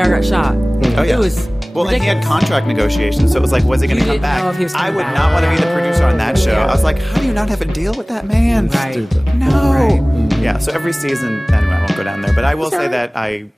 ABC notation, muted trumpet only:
X:1
M:4/4
L:1/16
Q:"Swing 16ths" 1/4=76
K:D
V:1 name="Muted trumpet"
z16 | z6 F2 A2 B2 A3 z | z16 | z6 A2 c2 d2 c3 z |]